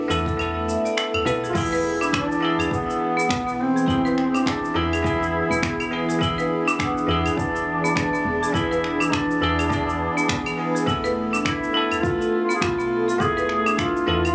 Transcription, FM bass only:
0.10 E2
1.26 B1
1.55 E1
3.29 B1
3.87 E1
4.75 E2
5.50 E1
7.08 E2
7.37 E1
8.25 E1
8.54 E1
9.12 B1
9.41 E2
10.87 E1
12.61 B1
13.20 E1
14.08 E2

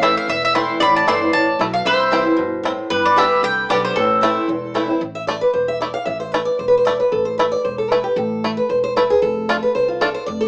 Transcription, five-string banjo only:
0.03 A3 E4
0.55 A3 E4
1.08 A3 E4
1.61 A3 E4
2.13 C4 E4
2.65 C4 E4
3.18 B3 D4 G4
3.71 B3 D4 G4
4.23 A3 E4
4.75 A3 E4
5.28 A3 E4
5.82 A3 E4
6.34 A3 E4
6.87 A3 E4
7.39 A3 E4
7.92 A3 E4
8.44 A3 E4
8.97 A3 E4
9.49 A3 D4 F4
10.01 A3 D4 F4

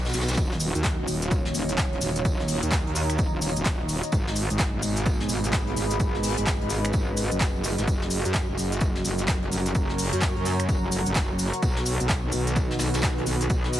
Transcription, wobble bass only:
Already playing: B1
0.14 B1
0.38 D#1
0.75 D#2
0.99 D#1
1.08 D#1
1.55 D#1
2.02 D#1
2.25 D#1
2.63 D#2
2.86 D#2
3.19 D#1
3.57 D#1
3.66 D#1
4.13 G#1
4.50 G#1
4.74 G#1
4.83 G#1
5.30 G#1
5.77 G#1
6.00 G#1
6.38 G#1
6.61 G#1
6.94 G#1
7.32 F#1
7.78 G#1
7.87 F#1
8.25 F#2
8.49 F#1
8.58 F#1
9.05 F#1
9.52 F#1
9.75 F#1
10.13 F#2
10.36 F#2
10.69 F#1
11.06 F#1
11.16 F#1
11.63 B1
12.00 B1
12.24 B1
12.33 B1
12.80 B1
13.27 B1
13.50 B1

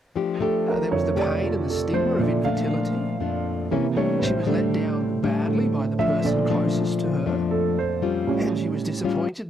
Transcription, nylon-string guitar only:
0.16 F3 A3 D4 G4
0.40 A3 D4 G4
1.16 C3 A3 D4 G4
1.93 F3 A3 D4
2.19 A#2
2.45 F3 A3 D4
3.20 F2 F3 A3 D4
3.72 E3 A#3 C#4
3.96 G3 A3 D4
4.22 A2
4.46 G3 A3 D4
5.23 A2 G3 A3 D4
5.99 F3 A3 D4
6.25 A#2
6.50 F3 A3 D4
7.26 F2 F3 A3 D4
8.02 G3 C#4 F4
8.28 A2
9.04 G3 C#4 F4

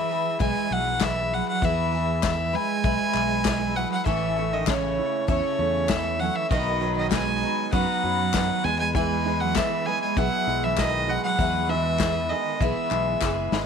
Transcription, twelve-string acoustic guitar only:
0.09 E4 G#4 B4
0.40 E3 E4 G#4 B4
1.00 E3 E4 G#4 B4
1.62 E3 E4 G#4 B4
1.92 E4 G#4 B4
2.23 E3 E4 G#4 B4
2.53 E4 G#4 B4
2.84 E3 E4 G#4 B4
3.45 E3 E4 G#4 B4
3.76 E4 G#4 B4
4.05 A3 C#4 E4 C#5
4.36 C#4 E4 C#5
4.67 A3 C#4 E4 C#5
5.28 A3 C#4 E4 C#5
5.89 A3 C#4 E4 C#5
6.20 C#4 E4 C#5
6.51 B2 B3 D#4 F#4 B4
6.81 D#4 F#4 B4
7.11 B3 D#4 F#4 B4
7.41 D#4 F#4 B4
7.72 B2 B3 D#4 F#4 B4
8.33 B3 D#4 F#4 B4
8.64 E4 G#4 B4
8.95 E3 E4 G#4 B4
9.26 E4 G#4 B4
9.56 E3 E4 G#4 B4
9.87 E4 G#4 B4
10.17 E3 E4 G#4 B4
10.80 G#4 B4
11.39 E3 E4 G#4 B4
11.69 E4 G#4 B4
12.02 G#4 B4
12.61 E3 E4 G#4 B4
13.22 E3 E4 G#4 B4
13.52 E4 G#4 B4

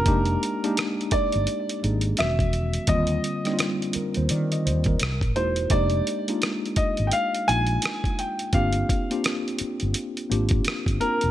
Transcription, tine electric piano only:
0.06 G#3 A#3 D4 D#4 G4
0.63 G#3 A#3 D4 D#4 G4
1.83 G#3 A#3 D4 D#4 G#4
2.18 D#3 F#3 B3 C#4 F#4
2.24 G#3
2.88 D3 G3 A#3 C4 F4
3.45 G3 A#3 C4 D4 D#4
3.54 F4
3.96 A#4
4.17 C5
4.31 D5
4.52 D#5
4.66 C5
4.88 A#4
5.36 G#3 A#3 D#4 E4 F#4
5.71 G#3 A#3 D4 D#4 G4
6.28 G#3 A#3 D4 D#4 F4
7.47 G#3 A#3 D4 D#4 F4
8.53 A#3 C4 D4 F4 G4
9.10 A#3 C4 D4 F4 G4
10.30 A#3 C4 D4 F4 G4
11.00 A#3 C4 D4 F4 A#4

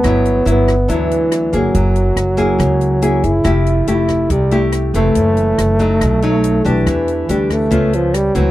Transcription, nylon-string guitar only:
0.03 G2 F#3 B3 E4
0.45 F#3 B3 E4
0.88 D3 F#3 B3 E4
1.53 A#3 E4 G#4
1.74 F#3
2.37 A#3 E4 G#4
2.59 C#3
3.02 A#3 E4 G#4
3.44 F3 A3 E4 G4
3.87 A3 E4 G4
4.30 C3
4.51 A3 E4 G4
4.95 E3 A3 C4
5.16 F#2
5.79 F#3 A3 D#4
6.01 B2
6.22 F#3 A3 D#4
6.65 A3 D4 G4
6.87 E3
7.29 A3 D4 G4
7.71 C#3 A3 B3 F4
8.35 E3 A3 C4

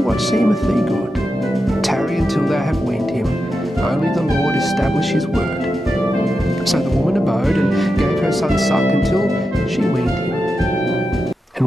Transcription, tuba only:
0.09 B1
0.62 B1
1.14 C2
1.67 G1
2.20 C2
2.72 G1
3.25 F2
3.76 C2
4.29 E2
4.82 E2
5.34 F2
5.86 C2
6.40 F2
6.92 C2
7.45 G2
7.97 D2
8.49 C2
9.01 G1
9.54 A1
10.07 A1
10.60 B1
11.12 B1

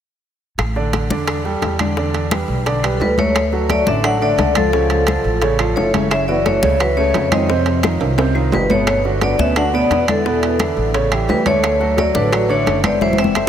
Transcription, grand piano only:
0.76 D3 D4 D5
1.11 D3 D4 D5
1.45 G3 G4 A4
1.80 D3 D4 D5
1.98 D3 D4 D5
2.32 G3 G4 B4
2.66 D3 D4 D5
2.84 G3 G4 B4
3.17 F#3 F#4 A4
3.52 F#3 F#4 A4
3.70 F#3 F#4 A4
3.87 D3 D4 D5
4.04 F#3 F#4 A4
4.21 D3 D4 D5
4.56 F3 F4 A4
4.73 C#3 C#4 C#5
5.08 F3 F4 A4
5.42 C#3 C#4 C#5
5.60 F3 F4 A4
5.94 C#3 C#4 C#5
6.28 E3 E4 F#4
6.45 E3 E4 F#4
6.62 C#3 C#4 C#5
6.79 E3 E4 F#4
6.97 C#3 C#4 C#5
7.32 D#3 D#4 F4
7.49 C3 C4 C5
7.84 D#3 D#4 F4
8.18 C3 C4 C5
8.35 D#3 D#4 F4
8.70 B2 B3 B4
9.05 D3 D4 F#4
9.21 D3 D4 F#4
9.39 B2 B3 B4
9.56 D3 D4 F#4
9.73 B2 B3 B4
10.08 D3 D4 E4
10.26 B2 B3 B4
10.60 D3 D4 E4
10.94 C#3 C#4 C#5
11.12 E3 E4 G4
11.46 D3 D4 C#5
11.80 F#3 F#4 A4
11.97 F#3 F#4 A4
12.15 D3 D4 D5
12.32 F#3 F#4 A4
12.49 D3 D4 C#5
12.83 A3 A4 C5
13.01 E3 E4 E5
13.36 A3 A4 C5

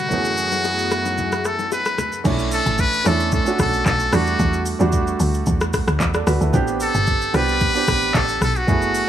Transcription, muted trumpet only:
Already playing: F#4
1.46 A4
1.73 B4
2.53 A4
2.80 B4
3.07 A4
3.34 A4
3.61 A4
3.87 A4
4.15 F#4
6.82 A4
7.36 B4
8.16 A4
8.43 A4
8.57 F#4

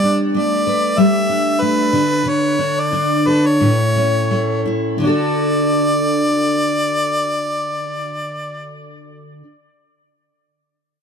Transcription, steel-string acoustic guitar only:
Already playing: G3 B3 G4 B4
0.03 D4
0.34 A3
0.67 B4
0.97 G3
1.29 D4
1.62 A3
1.93 D3
2.25 D3
2.59 D4
2.92 D4
3.26 A4
3.60 A2
3.96 C#4
4.31 A3
4.65 E4
4.98 D3 D4
5.05 F#4 A4

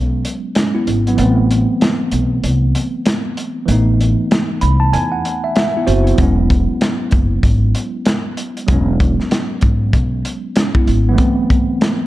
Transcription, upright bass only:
Already playing: B1
0.87 G#1
1.18 A1
2.12 B1
2.43 C2
3.68 A1
4.62 C2
4.93 E2
5.87 F#1
6.18 E1
7.13 F#1
7.43 G#1
8.68 E1
9.63 G#1
9.93 B1
10.87 G#1

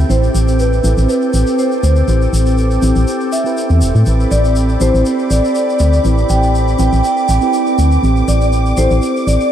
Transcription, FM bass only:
0.10 A1
0.35 A1
0.84 A1
0.97 A1
1.34 A1
1.83 D2
2.08 A1
2.33 A1
2.83 A1
2.96 A1
3.70 E2
3.82 E1
3.95 A2
4.07 A1
4.32 A1
4.81 A1
4.94 A1
5.31 A1
5.80 D2
6.05 A1
6.30 A1
6.79 A1
6.93 A1
7.29 A1
7.79 D2
8.03 A1
8.28 A1
8.78 A1
8.91 A1
9.27 A1

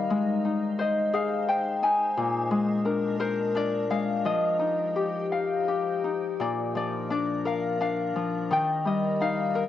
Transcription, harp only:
Already playing: D#3 G3 D#4 A#4 C5 D#5 F5
0.10 G#3
0.45 D#4
0.79 C5 D#5
1.13 G#4 F5
1.49 C5 G5
1.83 D#4 G#5
2.17 A#2
2.51 G#3
2.85 D4 A#4
3.20 A#4 C5
3.55 D4 D5
3.90 G#3 F5
4.25 F3 D#5
4.59 D#4
4.96 G4
5.32 F5
5.68 G4
6.04 D#4
6.40 A#2 D5
6.75 F3 D5
7.10 D4 D5
7.45 A#4 F5
7.80 D4 F5
8.16 F3
8.50 D#3 G5
8.85 G3 D#5
9.20 D#4 F5
9.55 A#4

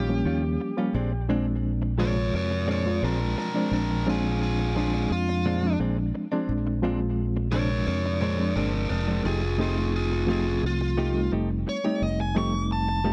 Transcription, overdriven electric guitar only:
Already playing: G4
2.00 A#4 C#5
2.36 A#4 C#5
2.71 A#4 C#5
3.04 D4 A#4
3.38 D4 A#4
3.73 D4 A#4
4.09 F4 G#4
4.42 F4 G#4
4.77 F4 G#4
5.12 F4
7.52 A#4 C#5
7.87 A#4 C#5
8.21 A#4 C#5
8.56 D4 A#4
8.90 D4 A#4
9.25 F4 G#4
9.61 F4 G#4
9.96 F4 G#4
10.30 F4 G#4
10.66 F4
11.69 C#5
12.03 D#5
12.21 G#5
12.38 C#6
12.72 A5

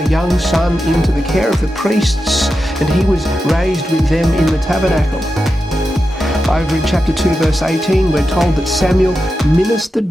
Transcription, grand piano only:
0.30 C#4 F4 A#4 D#5
0.45 C#4 F4 A#4 D#5
0.94 C4 G#4 A#4 F#5
1.29 C4 G#4 A#4 F#5
2.27 C#4 F4 A#4 D#5
2.41 C#4 F4 A#4 D#5
2.90 C#4 F#4 A#4 D#5
3.25 C#4 F#4 A#4 D#5
4.24 C#4 F4 A#4 D#5
4.38 C#4 F4 A#4 D#5
4.87 C4 G#4 A#4 F#5
5.36 C4 G#4 A#4 F#5
5.71 C4 G#4 A#4 G#5
6.20 C#4 F4 A#4 D#5
6.35 C#4 F4 A#4 D#5
6.84 C#4 F#4 A#4 D#5
7.19 C#4 F#4 A#4 D#5
8.17 C#4 F4 A#4 D#5
8.31 C#4 F4 A#4 D#5
8.81 C4 G#4 A#4 F#5
9.15 C4 G#4 A#4 F#5

